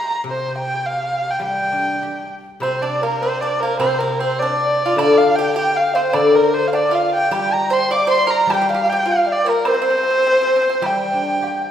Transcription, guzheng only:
0.24 C3
1.39 G3
1.72 D4
2.03 G4
2.60 C3
3.79 C3
4.96 D3
6.13 D3
7.31 G3
8.47 G3
10.82 G3
11.13 D4
11.42 G4

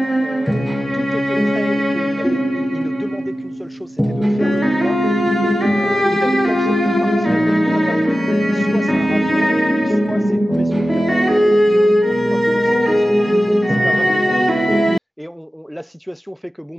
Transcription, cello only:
Already playing: C4
0.46 C#4
4.41 C#4
4.62 D#4
4.82 F4
5.62 G4
6.44 F4
7.25 D#4
8.09 C#4
8.88 D#4
10.89 E4
11.09 F#4
11.27 G#4
12.06 A#4
12.86 G#4
13.68 F#4
14.49 E4

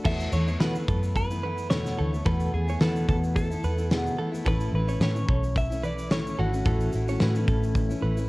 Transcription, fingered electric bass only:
0.05 E2
0.33 E2
0.60 E3
0.88 F#2
1.99 D2
2.26 E2
2.54 E2
2.81 E3
3.09 E2
3.64 E2
4.46 A1
4.72 A1
5.00 A2
5.29 B1
6.39 G#1
6.66 A1
6.94 A1
7.22 A2
7.48 A1
8.03 A1

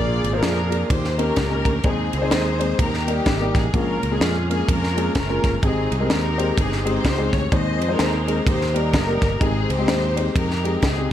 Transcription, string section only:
Already playing: F4 G#4 D5
0.33 D4 F4 A#4
0.90 G4 C5
1.19 C#4 G4 A#4
1.85 C4 D#4 G#4
2.14 D#4 G#4 C5
2.80 D#4 G4 A#4
3.08 A#3 D#4 G4
3.57 G#4
3.74 C#4 F4 A#4
4.13 C#4 F4 G#4
4.51 G#4
4.69 C#4 F4 A#4
5.16 C#4 F4 A#4
5.64 C4 D#4 G#4
6.11 D#4 G4 A#4
6.59 C4 D#4 G#4
6.87 D#4 G4 C5
7.34 C#5
7.53 G#4 C5 D#5
7.91 D#4 A#4
8.47 D#4 G4 C5
8.76 D#4 G4 A#4
9.42 C4 D#4 G#4
9.70 D#4 G4 C5
10.36 D#4 G4 A#4
10.84 C4 D#4 G#4

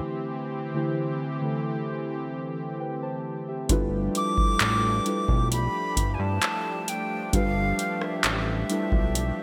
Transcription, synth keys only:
Already playing: D3 A3 E4 G4 C5
0.74 D3 A3 E4 G4 C5
1.42 D3 A3 E4 G4 A4
2.80 B4 G5
3.02 C5 A5
3.48 G4 E5
3.69 G3 D4 E4 F4 A4 B4
5.05 G3 D4 E4 F4 A4 B4
7.33 G3 D4 F4 G4 A4 B4
8.69 G3 D4 E4 F4 A4 B4

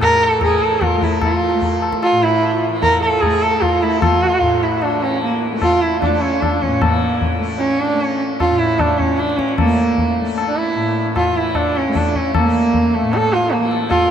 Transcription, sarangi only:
0.02 A#4
0.24 A4
0.44 G#4
0.63 A4
0.83 F4
1.03 E4
1.23 F4
2.03 F4
2.23 E4
2.82 A#4
3.02 A4
3.21 G#4
3.42 A4
3.62 F4
3.82 E4
4.02 F4
4.62 E4
4.83 D4
5.03 C#4
5.23 A#3
5.63 F4
5.81 E4
6.02 D4
6.21 C#4
6.41 D4
6.62 C#4
6.81 A#3
7.58 C#4
7.80 D4
8.03 C#4
8.40 F4
8.58 E4
8.80 D4
8.98 C#4
9.19 D4
9.37 C#4
9.59 A#3
10.48 D4
10.56 E4
11.16 F4
11.37 E4
11.56 D4
11.78 C#4
11.97 D4
12.16 C#4
12.36 A#3
12.94 A3
13.14 A4
13.33 F4
13.51 A#3
13.89 F4

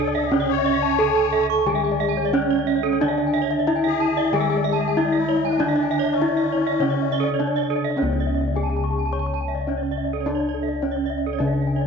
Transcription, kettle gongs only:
Already playing: C#2
0.32 C#4
0.99 D4
1.66 D3
2.33 D4
3.00 D4
3.68 D4
4.32 D3
4.97 D4
5.59 D4
6.20 D4
6.80 C#3
7.40 D4
7.97 C#4
8.02 C#2
8.54 D4
9.69 D4
10.26 D4
10.83 D4
11.40 C#3

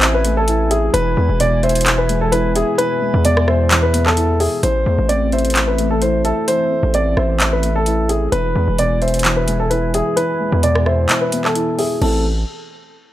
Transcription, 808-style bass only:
Already playing: A1
0.94 E1
1.17 E2
1.29 E1
3.14 E2
4.63 A1
4.86 E2
4.98 A1
6.83 A1
7.17 A1
8.32 E1
8.56 E2
8.68 E1
10.52 E2
12.02 A1

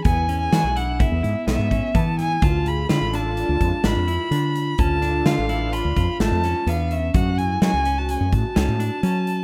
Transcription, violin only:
0.04 G#5
0.40 G#5
0.77 F#5
1.00 E5
1.47 E5
1.95 A5
2.19 G#5
2.44 A5
2.67 B5
2.91 B5
3.15 A5
3.85 B5
4.79 A5
5.26 F5
5.73 B5
6.22 A5
6.69 F5
6.91 E5
7.16 F#5
7.38 G#5
7.62 G#5
7.98 A5
8.10 G#5
8.34 A5

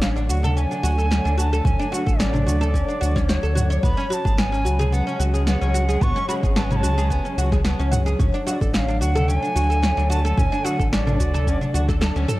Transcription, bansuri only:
0.03 F5
0.30 F#5
0.57 G#5
1.39 A5
1.66 G#5
1.93 F#5
2.19 D5
3.28 C#5
3.83 B5
4.10 A5 B5
4.39 G#5
4.92 F#5
5.48 F#5
6.02 C#6
6.29 B5
6.56 A5
6.64 G#5
6.71 B5
6.76 A5
7.12 G#5
8.48 F5
8.53 D5
8.74 F5
9.01 F#5
9.29 G#5
10.11 A5
10.38 G#5
10.65 F#5
10.92 D5

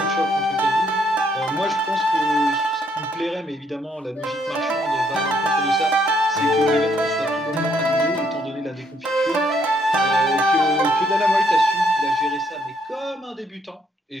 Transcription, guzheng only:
Already playing: E3
0.00 G3
5.14 G3
6.35 A2
7.53 E3
7.85 C4
8.15 E4
9.93 G3

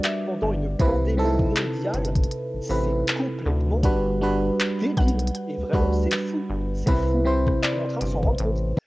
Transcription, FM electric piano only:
Already playing: G3 D4 F#4 A#4 B4 D5
0.79 C3 C4 E4 B4
1.17 C3 C4 D#4 A4
1.25 E4
2.69 C3 C4 E4 B4
3.83 G3 D4 F#4 B4
4.21 G3 D4 F#4 B4
5.73 G3 D4 F#4 B4
6.86 C3 C4 E4 B4
7.25 C3 C4 E4 C5

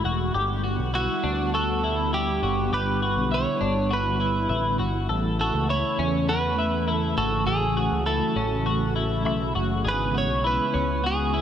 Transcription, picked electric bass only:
0.04 E1
0.34 G1
0.79 B1
1.24 D2
2.43 F#1
2.72 G1
3.17 B1
3.61 G1
4.49 A1
4.79 G1
5.09 A1
5.54 C#2
5.99 E2
7.18 G#1
7.47 A1
7.91 C#2
8.36 A1
9.26 B1
9.55 F#1
9.85 G#1
10.30 B1
10.75 C#2

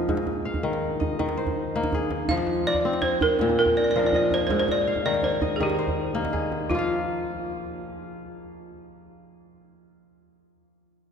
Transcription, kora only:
Already playing: A#2 F3 C4 A#4 D#5 G5
0.09 G#2
0.45 F5
0.63 D#3
1.00 D#5
1.19 D#3
1.37 C5
1.75 A#3 D#4
1.94 G#4
2.31 F3
2.68 D5
2.85 C4
3.22 C5
3.41 A#2
3.60 G5
3.96 F3 A#4
4.14 D#5
4.50 G#2
4.87 F5
5.05 D#3
5.42 D#5
5.61 D#3
5.79 C5
6.15 A#3 D#4
6.33 G#4
6.71 F3
6.75 F4 F5

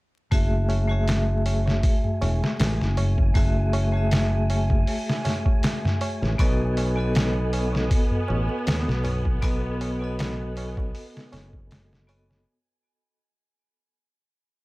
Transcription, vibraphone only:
0.31 A3 F#4 G#4 E5
0.88 A3 F#4 G#4
0.92 E5
3.34 A3 F#4 G#4 E5
3.92 A3 F#4 G#4
3.97 E5
6.38 B3 F#4 A4 D#5
6.96 B3 F#4 A4
7.00 D#5
9.42 B3 F#4 A4 D#5
9.99 B3 F#4 A4
10.04 D#5
12.07 B3 F#4 A4 D#5

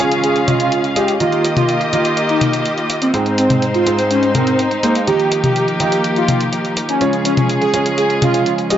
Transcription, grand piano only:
0.00 C#3 G#3 C#4 F4 C#5
0.48 C#3 G#3 C#4 F4 D#5
0.96 G#3 C#4 F4 D#5
1.20 D#3 A#3 F4 G4 D#5
1.93 D#3 A#3 F4 G4 D#5
3.14 G#2 G#3 C4 D#4 C5
3.86 G#2 G#3 C4 D#4 C5
4.35 G#2 G#3 C4 D#4 A#4
4.83 G#3 C4 D#4 C5
5.07 D#3 A#3 F4 G4 D#5
5.80 D#3 A#3 F4 G4 D#5
7.01 C#3 G#3 C#4 F4 C#5
7.74 C#3 G#3 C#4 F4 C#5
8.22 C#3 G#3 C#4 F4 D#5
8.70 G#3 C#4 F4 D#5

